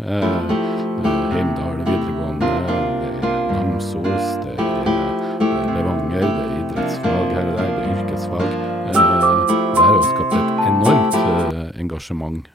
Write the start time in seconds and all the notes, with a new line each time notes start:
0.22 F3 A3 E4 G4
0.49 A3 E4 G4
1.04 A3 E4 G4
1.31 C3
1.86 A3 E4 G4
2.40 C3 A#3 D4 F4
2.68 A#3 D4 F4
3.22 A#3 D4 F4
3.49 G2
4.04 A#3 D4 F4
4.58 F3 A3 E4 G4
4.85 A3 E4 G4
5.40 A3 E4 G4
5.68 C3
6.21 A3 E4 G4
6.76 C3 F3 A#3 D4
7.03 F3 A#3 D4
7.57 F3 A#3 D4
7.84 G2
8.39 F3 A#3 D4
8.94 F3 A3 E4 G4 E6, shaker
9.21 C5 D6, shaker
9.48 A3 E4 G4, shaker
9.75 C6, shaker
10.02 C3, shaker
10.30 A3 E4 G4, shaker
10.58 A5
10.84 A3 E4 G4 A5, shaker
11.11 F3 A3 E4 G4, shaker
11.39 shaker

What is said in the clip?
Eh, Heimdal videregående, det er Namsos, det er Levanger, det er idrettsfag her og der, det er yrkesfag. Eh, og det her har jo skapt et enormt eh, engasjement.